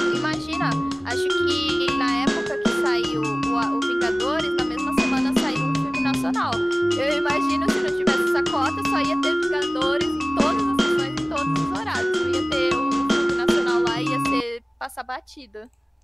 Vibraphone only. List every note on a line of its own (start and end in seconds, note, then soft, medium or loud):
0.00 0.11 F4 medium
0.13 0.47 D#4 medium
0.53 0.87 C#4 medium
1.10 1.27 F#4 medium
1.30 1.47 F4 medium
1.50 1.66 D#4 medium
1.69 1.85 F4 medium
1.88 2.22 C#4 medium
2.27 2.61 G#4 medium
2.65 2.99 F4 medium
3.04 3.21 D#4 medium
3.23 3.40 C#4 medium
3.43 3.77 C#4 medium
3.82 3.99 F4 medium
4.01 4.18 F#4 medium
4.20 4.37 D#4 medium
4.39 4.56 F4 medium
4.58 4.75 D#4 medium
4.78 4.95 C#4 medium
4.98 5.31 C4 medium
5.36 5.53 D#4 medium
5.55 5.89 C#4 medium
5.94 6.28 C4 medium
6.52 6.69 F4 medium
6.71 6.88 F4 medium
6.91 7.08 D#4 medium
7.10 7.27 F4 medium
7.30 7.63 C#4 medium
7.68 8.02 F#4 medium
8.07 8.41 F4 medium
8.47 8.63 D#4 medium
8.66 8.82 C#4 medium
8.85 9.19 C#4 medium
9.23 9.40 F4 medium
9.43 9.59 F#4 medium
9.62 9.79 D#4 medium
9.82 9.98 F4 medium
10.01 10.18 D#4 medium
10.20 10.37 C#4 medium
10.40 10.73 C#4 medium
10.79 10.95 F4 medium
10.98 11.31 D#4 medium
11.36 11.70 C#4 medium
11.94 12.11 F#4 medium
12.14 12.30 F4 medium
12.33 12.50 D#4 medium
12.52 12.69 F4 medium
12.72 13.05 C#4 medium
13.10 13.44 F4 medium
13.48 13.82 F4 medium
13.88 14.04 D#4 medium
14.06 14.23 C#4 medium
14.26 14.40 C#4 medium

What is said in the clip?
Imagina, acho que na época que saiu o, o, Vingadores, na mesma semana saiu um filme nacional. Eu imagino se não tivesse essa cota, só ia ter Vingadores em todas as sessões, em todos os horários. Não ia ter o, o filme nacional lá, ia ser passar batida.